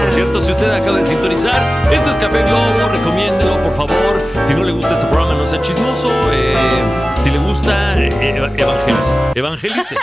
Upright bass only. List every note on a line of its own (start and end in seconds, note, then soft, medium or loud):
0.00 0.54 C2 medium
0.58 1.48 G1 medium
1.52 2.11 F1 medium
2.15 2.29 A#1 medium
2.31 2.45 C2 medium
2.46 3.36 G#1 medium
3.40 4.30 E1 medium
4.35 5.25 A1 medium
5.28 6.18 D2 medium
6.22 7.12 A1 medium
7.16 8.06 C#2 medium
8.10 8.85 G#1 medium
8.88 9.03 C#2 medium
9.04 9.33 C2 medium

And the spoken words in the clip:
por cierto. Si usted acaba de sintonizar, esto es Café Globo. Recomiéndelo, por favor. Si no le gusta este programa, no sea chismoso. Eh, si le gusta, eh, evangelice. Evangelice.